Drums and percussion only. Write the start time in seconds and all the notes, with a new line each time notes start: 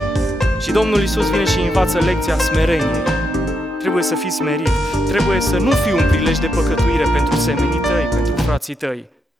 0.16 kick, open hi-hat
0.29 closed hi-hat
0.42 kick, closed hi-hat
0.69 closed hi-hat
0.82 closed hi-hat
0.95 snare, closed hi-hat
1.22 closed hi-hat
1.35 closed hi-hat
1.48 kick, closed hi-hat
1.75 kick, closed hi-hat
1.88 closed hi-hat
2.01 snare, closed hi-hat
2.28 open hi-hat
2.41 closed hi-hat
2.54 kick, closed hi-hat
2.81 closed hi-hat
2.94 closed hi-hat
3.07 snare, clap, closed hi-hat
3.34 closed hi-hat
3.47 closed hi-hat
4.67 kick, closed hi-hat, crash
4.94 closed hi-hat
5.07 closed hi-hat
5.20 snare, clap, closed hi-hat
5.47 closed hi-hat
5.60 closed hi-hat
5.73 kick, closed hi-hat
6.00 kick, closed hi-hat
6.13 closed hi-hat
6.26 snare, clap, closed hi-hat
6.53 open hi-hat
6.66 closed hi-hat
6.79 kick, closed hi-hat
7.06 closed hi-hat
7.19 closed hi-hat
7.32 snare, clap, closed hi-hat
7.59 closed hi-hat
7.72 closed hi-hat
7.86 closed hi-hat
8.12 closed hi-hat
8.25 closed hi-hat
8.39 snare, clap, closed hi-hat